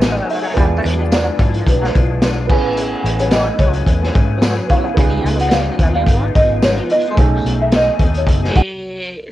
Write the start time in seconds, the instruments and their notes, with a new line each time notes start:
Already playing: fingered electric bass A1, upright piano A3 C#4 D#4 G#4, marimba B4
0.01 clean electric guitar B2 A3 D#4 G#4, snare, closed hi-hat, tambourine
0.16 clean electric guitar A3 D#4 G#4
0.30 marimba E5, open hi-hat
0.43 clean electric guitar A3 D#4 G#4
0.54 fingered electric bass E2, clean electric guitar E3 G#3 D4 F4, upright piano B3 D4 F4, kick, closed hi-hat
0.59 upright piano G#4
0.85 fingered electric bass E2, closed hi-hat
0.98 clean electric guitar G#3 D4 F4
1.11 clean electric guitar E3 G#3 D4 F4, marimba D5, snare, closed hi-hat, tambourine
1.38 fingered electric bass G#2, clean electric guitar E3 G#3 D4 F4, kick, closed hi-hat
1.54 closed hi-hat
1.66 fingered electric bass B1, marimba B4, kick, closed hi-hat
1.81 clean electric guitar G#3 D4 F4, snare
1.94 fingered electric bass B1, clean electric guitar E3 G#3 D4 F4, kick, closed hi-hat
2.22 clean electric guitar E3 G#3 D4 F4, snare, closed hi-hat, tambourine
2.37 clean electric guitar G#3 D4 F4
2.47 fingered electric bass A1, clean electric guitar A3 C#4 G#4 B4, upright piano B3 C#4 E4, marimba B4, kick, crash
2.52 upright piano G#4
2.77 closed hi-hat
3.04 fingered electric bass A1, closed hi-hat
3.19 clean electric guitar C#4 G#4 B4, marimba C#5, closed hi-hat
3.31 clean electric guitar A3 C#4 G#4 B4, marimba D#5, snare, closed hi-hat, tambourine
3.59 fingered electric bass C#2, clean electric guitar A3 C#4 G#4 B4, marimba C#5, kick, closed hi-hat
3.73 closed hi-hat
3.86 fingered electric bass E2, kick, closed hi-hat
4.01 clean electric guitar C#4 G#4 B4, snare
4.14 fingered electric bass G#2, clean electric guitar A3 C#4 G#4 B4, kick, closed hi-hat
4.41 clean electric guitar A3 C#4 G#4 B4, snare, closed hi-hat, tambourine
4.56 clean electric guitar C#4 G#4 B4
4.69 upright piano B3 C#4 E4 B4, marimba F5, kick, closed hi-hat
4.83 clean electric guitar C#4 G#4 B4
4.95 fingered electric bass C#2, clean electric guitar C#3 B3 D#4 F4, upright piano B3 D#4 F4, kick, closed hi-hat
5.00 upright piano G#4
5.24 fingered electric bass C#2, closed hi-hat
5.38 clean electric guitar B3 D#4 F4, marimba F#5, closed hi-hat
5.51 clean electric guitar C#3 B3 D#4 F4, marimba F5, snare, closed hi-hat, tambourine
5.78 fingered electric bass D#2, clean electric guitar C#3 B3 D#4 F4, kick, closed hi-hat
5.94 clean electric guitar B3 D#4 F4, marimba F5
6.06 fingered electric bass G#1, kick, closed hi-hat
6.22 clean electric guitar B3 D#4 F4
6.34 fingered electric bass G#1, clean electric guitar C#3 B3 D#4 F4, marimba D#5, kick, closed hi-hat
6.62 clean electric guitar C#3 B3 D#4 F4, marimba C#5, snare, closed hi-hat, tambourine
6.77 clean electric guitar B3 D#4 F4
6.90 marimba D#5, closed hi-hat
7.05 clean electric guitar B3 D#4 F4
7.14 fingered electric bass B1, clean electric guitar B2 A3 D#4, upright piano A3 C#4 D#4, kick, closed hi-hat
7.19 clean electric guitar G#4, upright piano G#4
7.44 fingered electric bass B1, closed hi-hat
7.59 clean electric guitar A3 D#4 G#4, marimba E5
7.72 clean electric guitar B2 A3 D#4 G#4, marimba D#5, snare, closed hi-hat, tambourine
7.99 fingered electric bass D#2, clean electric guitar B2 A3 D#4 G#4, kick, closed hi-hat
8.14 marimba C#5, closed hi-hat
8.26 fingered electric bass F#1, kick, closed hi-hat
8.42 clean electric guitar A3 D#4 G#4, snare
8.53 fingered electric bass A1, clean electric guitar B2 A3 D#4 G#4, upright piano A3 C#4 D#4 G#4, marimba F#5, kick, closed hi-hat